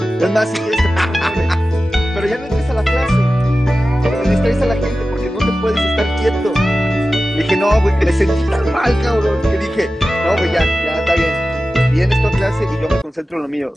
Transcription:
Already playing: A2 A4 C#5 E5
0.00 E4 F#4 A4 C#5
0.20 C#4 E4 A4 C#5
0.56 E4 A4 C#5
0.73 A5
0.77 E2 E3 A3 E4 A4 B4 C#5 E5 B5
1.05 B4
1.13 E4 A4 B4 A5
1.34 E2 A3 E4 A4 B4
1.71 E4 A4 B4
1.92 D2 E3 A3 E4 A4 B4 F#5
2.28 E4 A4 B4
2.49 C#2 A3 E4 A4 B4
2.86 E4 A4 B4 E5
3.02 C#5
3.08 B1 B2 F#3 B3 D4 F#4 B4 D5
3.44 B3 D4 F#4 B4
3.66 B3 D4 F#4 A4 B4 D5 E5
3.92 B4 F#5
4.02 B3 D4 F#4 B4 C5 D5 E5
4.24 F#1 B2 F#3 B3 D4 F#4 B4 C5 E5
4.43 A4 C#5
4.60 B3 D4 F#4 A4 B4 C#5
4.81 B3 D4 F#4 B4 C#5
5.17 B3 D4 F#4 B4
5.39 D2 D3 F#3 A3 D4 F#4 D5
5.75 A3 D4 F#4 D5 E5
5.97 A3 D4 F#4 A4 B4 D5 F#5
6.23 A4
6.33 A3 D4 F#4 A4 C#5 D5
6.55 A1 D3 F#3 A3 D4 F#4 D5 E5
6.90 A3 D4 F#4 D5
7.12 A3 D4 F#4 A4 D5 F#5
7.48 A3 D4 F#4 D5 A5
7.70 C#2 C#4 E4 A4 C#5 D5 F#5
7.92 C#5
7.98 E5
8.06 E4 A4 C#5
8.27 C#4 E4 A4 C#5
8.48 G4
8.63 E4 A4 B4 C#5
8.85 C#2 C#4 E4 G4 A4 C#5
9.07 A4
9.21 E4 A4 C#5
9.26 C5
9.43 D2 C#4 E4 A4 C#5
9.79 E4 A4 C#5
10.01 E2 E3 B3 E4 A4 B4 C#5 E5
10.28 B4
10.37 E4 A4 B4 F#5
10.59 D2 B3 E4 A4 B4 E5
10.94 E4 A4 B4
11.07 E5
11.16 C#2 E3 B3 E4 A4 B4 E5
11.52 E4 A4 B4
11.74 B1 B3 E4 A4 B4 E5
12.10 E4 A4 B4 A5
12.32 A1 A3 E4 A4 B4 C#5 E5
12.60 C#5
12.67 E4 A4 C#5
12.90 A1 A3 E4 A4 C#5

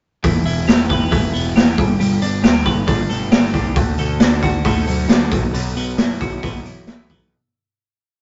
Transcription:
0.24 E1 E3, kick, open hi-hat
0.45 E1 E4, open hi-hat
0.67 E1 G4, snare, open hi-hat
0.90 B4, kick, open hi-hat
1.11 E1 E4, kick, open hi-hat
1.33 E1 B3, open hi-hat
1.55 E1 G4, snare, open hi-hat
1.78 G1 G3, kick, open hi-hat
2.00 G1 G3, open hi-hat
2.22 G1 D4, open hi-hat
2.43 D2 G4, snare, open hi-hat
2.66 G1 B4, kick, open hi-hat
2.87 G1 D4, kick, open hi-hat
3.09 G1 A3, open hi-hat
3.32 G1 G4, snare, open hi-hat
3.54 C2 D4, kick, open hi-hat
3.76 D2 D3, kick, open hi-hat
3.98 D2 A3, open hi-hat
4.20 D2 D4, snare, open hi-hat
4.42 F#4, kick, open hi-hat
4.65 D2 A3, kick, open hi-hat
4.87 D2 F#3, open hi-hat
5.09 D2 D4, snare, open hi-hat
5.31 B1 B2, kick, open hi-hat
5.53 B1 B2, open hi-hat
5.75 B1 B3, open hi-hat
5.97 F#2 E4, snare, open hi-hat
6.21 B1 F#4, kick, open hi-hat
6.43 B1 B3, kick, open hi-hat
6.65 B1 E3, open hi-hat
6.87 B1 E4, snare, open hi-hat
7.10 B1 B3, kick, open hi-hat

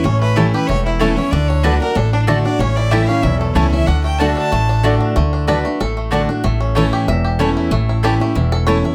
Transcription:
Already playing: A3
0.04 A1 A2 C#4 C#5
0.21 A3 B4
0.36 E3 A3 C#4 E4 G4 C#5 A5
0.53 C#4 E4 G4 B4
0.67 E1 E2 A3 C#5
0.86 E4
0.99 E3 A3 C#4 E4 A4 C#5 A5
1.16 C#4 E4 C#5
1.31 D2 D3 D4 D5
1.48 D4 C#5
1.63 D3 A3 D4 F#4 B4 D5 A5
1.80 D4 F#4 A#4
1.95 A1 A2 D4 A4
2.13 D4
2.27 D3 A3 D4 F#4 D5 A5
2.45 D4 F#4 D5
2.59 A1 A2 C#4 C#5
2.76 E4 D5
2.91 E3 A3 C#4 E4 G4 C#5 E5 A5
3.07 C#4 E4 F5
3.23 B1 E2 E4 E5
3.39 A3 A4
3.54 C#2 E3 A3 C#4 E4 C#5 A5
3.71 A3 C#4 E4 E5
3.87 D2 D3 D4 F#5
4.04 A3 G5
4.19 D3 A3 D4 F#4 D5 A5
4.37 D4 A5
4.52 A1 A2 A3
4.69 D4
4.83 D3 A3 D4 F#4 D5 A5
5.00 D4
5.16 D2 D3 A3
5.33 D4
5.47 D3 A3 D4 F#4 B4 D5 A5
5.65 A3 D4 F#4
5.80 A1 A2 A4
5.97 A3
6.11 D3 A3 D4 F#4 D5 A5
6.29 D4 F#4
6.44 A1 A2 A3
6.60 C#4
6.75 E3 A3 C#4 E4 C#5 A5
6.93 G4
7.08 E1 E2 E5
7.24 G4
7.39 E3 A3 C#4 E4 C#5 A5
7.57 E4
7.71 A1 A2 A3
7.89 E4
8.03 E3 A3 C#4 E4 G4 C#5 A5
8.20 A3 C#4 E4
8.35 E1 E2 E4
8.52 A4
8.67 E3 A3 C#4 E4 C#5 A5
8.84 C#4 E4

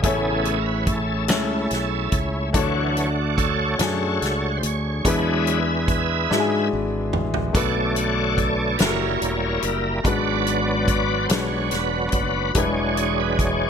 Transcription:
0.02 A1 A2 C#3 A3 B3 C#4 E4 G#4 A4 C#5, kick, closed hi-hat
0.45 closed hi-hat
0.61 A#4
0.66 B4
0.87 A4, kick, closed hi-hat
1.28 C#2 A3 C#4 E4 G#4 A4 C#5, snare, closed hi-hat
1.71 B1, snare, closed hi-hat
2.12 C#2, kick, closed hi-hat
2.53 D2 D3 E3 F#3 A3 D4 F#4 C#5, kick, closed hi-hat
2.97 closed hi-hat
3.37 F#4 A4 C#5, kick, closed hi-hat
3.79 F#2 A3 D4 F#4 G#4, snare, closed hi-hat
4.22 C#2, snare, closed hi-hat
4.57 C5
4.63 D2 C#5, closed hi-hat
5.05 E2 E3 F#3 G#3 D4 E4 G#4 B4 E5, kick, closed hi-hat
5.47 closed hi-hat
5.88 kick, closed hi-hat
6.30 G#2 G#3 D4 E4 F#4, snare
6.40 G#4
6.73 G#1
7.13 A1, mid tom
7.34 floor tom
7.53 B1 B2 D3 A3 D4 F#4 A4 B4 C#5 D5 F#5, kick, closed hi-hat
7.95 F#5, closed hi-hat
8.37 D5, kick, closed hi-hat
8.77 F#1 G3 A#3 E4 A#4 C#5, snare, closed hi-hat
8.82 F#4 A4
8.89 A#4
9.22 E1, closed hi-hat
9.62 F#1 A#4, closed hi-hat
10.03 G#1 G#2 F#3 G#3 B3 D4 F#4 B4 D5, kick, closed hi-hat
10.07 B4
10.47 closed hi-hat
10.88 kick, closed hi-hat
11.23 C5
11.28 B1 G#3 D4 F#4 B4, snare, closed hi-hat
11.33 C#5
11.71 E1 D4 F#4 B4, snare, closed hi-hat
12.12 F#1, kick, closed hi-hat
12.54 E1 E3 F#3 G3 G#3 D4 E4 G#4 B4, kick, closed hi-hat
12.59 G#3 C#5
12.97 closed hi-hat
13.20 B4
13.39 C#5, kick, closed hi-hat

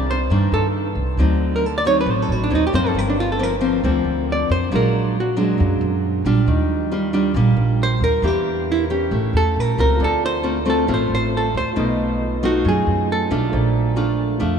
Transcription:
Already playing: C2 C3 D#3 A#3 D4
0.11 C5
0.30 G2 D#3 A#3 D4
0.52 G2 A4
0.95 C2
1.17 D2 D3 F#3 C4 D#4
1.56 A#4
1.66 A4
1.78 D5
1.85 F#3 C4 D#4 C#5
2.01 B4
2.06 A1 A2
2.11 C5
2.22 A4
2.28 A1 F#4
2.44 D4
2.50 D#2 F#3 C4 D#4
2.55 D#4
2.67 G4
2.73 F#2 F3 A#3 C4 C5
2.88 A4
2.94 G1 G2
2.99 A#4
3.10 D4
3.20 F4
3.32 A4
3.39 F3 A#3 C4
3.43 A#4
3.61 F3 A#3 C4
3.83 D2 D3 F3 A#3 C4
4.04 D2
4.32 D5
4.49 F2 C5
4.71 A#1 A#2 F#3 G#3 D4
4.76 A#4
5.20 F#4
5.37 F#3 G#3 D4
5.58 F#2 A#2
5.81 F#2
6.25 A#1 G3 D4 F4
6.46 D#2 D#3
6.92 G3 D4 F4
7.13 G3 D4 F4
7.34 A#1 A#2 G3 D4 F4
7.56 A#1
7.83 C5
8.00 D#2 A#4
8.22 E2 E3 A#3 D4 G4
8.27 G4
8.72 E4
8.90 C#4 G4
9.11 A1 A3
9.33 E2 A4
9.56 A#1
9.60 A#4
9.78 C#2 A3 C4 F4 A#4
9.97 D2 D3 F4 A4
10.01 A4 C5 D5
10.26 C5
10.43 A3 C4 F4
10.65 A3 C4 F4
10.70 A4
10.87 A1 A2 A3 C4 F4
10.94 C5
11.10 A1
11.15 C5
11.37 A4
11.54 D2 C5
11.73 B1 B2 A3 D#4 F4
11.78 A3 D#5
12.43 A3 D#4 F4 F#4
12.65 F#2 F#3 G#4
12.87 F#2
13.12 A4
13.31 B1 A3 D4 F4
13.49 A#1 A#2 F4 A4
13.53 C5 D5
13.96 A3 D4 F4
14.39 F2 F3 A3 D4 F4

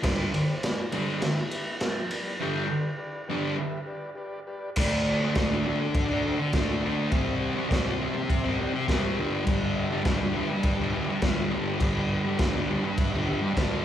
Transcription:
0.03 G2 D3 G3 G4 B4 D5 D6, kick, snare, crash
0.32 G4 B4 D5, ride
0.63 G4 B4 D5, snare, ride
0.91 G2 D3 G3 G4 B4 D5, ride
1.18 G4 B4 E5, ride
1.22 snare
1.51 G4 B4 E5, ride
1.80 G4 B4 E5 F5 A5, snare, ride
2.09 G4 B4 D5 B5 D6, ride
2.38 G2 D3 G4 B4 E5 G5
2.42 G3
2.66 G4 B4 D5
2.97 G4 B4 D5
3.27 G2 D3 G3 G4 B4 D5
3.54 G4 B4 E5
3.86 G4 B4 D5
4.15 G4 B4 D5
4.47 G4 B4 D5
4.76 D3 A3 F#4 A4 D5, kick, crash
4.80 D4
5.04 F#4 A4 D5
5.21 A3 D4
5.34 D3 A3 F#4 A4 B4, kick, snare, crash
5.38 D4
5.51 A3 D4
5.63 D3 A3 F#4 A4 D5
5.68 D4
5.80 muted distorted electric guitar stroke
5.93 F#4 A4 D5, kick, crash
6.08 A3 D4
6.24 D3 A3 D4 F#4 A4 C5
6.40 muted distorted electric guitar stroke
6.53 D3 A3 D4 F#4 A4 D5, kick, snare, crash
6.81 D3 A3 D4 F#4 A4 D5
7.11 C3 E3 G3 G4 C5 E5, kick, crash
7.15 C4
7.39 E3 G4 C5 F#5
7.56 G3 C4
7.69 C3 E3 G3 G4 C5 D5, kick, snare, crash
7.73 C4
7.85 G3 C4
7.99 C3 E3 G3 C4 G4 C5 E5
8.15 muted distorted electric guitar stroke
8.27 E3 G4 C5 E5, kick, crash
8.44 G3 C4
8.56 C3 E3 G4 C5 G5
8.60 G3 C4
8.74 muted distorted electric guitar stroke
8.85 C3 E3 G4 C5 E5, kick, crash
8.89 G3 C4, snare
9.14 G2 G4 B4 D5
9.19 D3 G3
9.46 G2 D3 G3, kick, crash
9.73 G4 B4 E5
9.90 D3 G3
10.03 G2 D3 G4 B4 D5, kick, snare, crash
10.07 G3
10.19 D3 G3
10.32 G2 D3 G4 B4 E5
10.37 G3
10.50 muted distorted electric guitar stroke
10.63 G4 B4 D5, kick, crash
10.77 D3 G3
10.92 G2 D3 G3 G4 B4 E5
11.09 muted distorted electric guitar stroke
11.22 G2 D3 G3 G4 B4 E5, kick, snare, crash
11.51 G2 D3 G3 G4 B4 D5
11.80 G2 D3 G3 G4 B4 D5, kick, crash
12.09 G4 B4 D5
12.25 D3 G3
12.39 G2 D3 G3 G4 B4 D5, kick, snare, crash
12.54 D3 G3
12.69 G2 D3 G4 B4 D5
12.73 G3
12.84 muted distorted electric guitar stroke
12.97 G4 B4 E5, kick, crash
13.12 D3 G3
13.27 G2 D3 G3 G4 B4 E5
13.42 muted distorted electric guitar stroke
13.54 G2 D3 G3 G4 B4 D5, kick, snare, crash

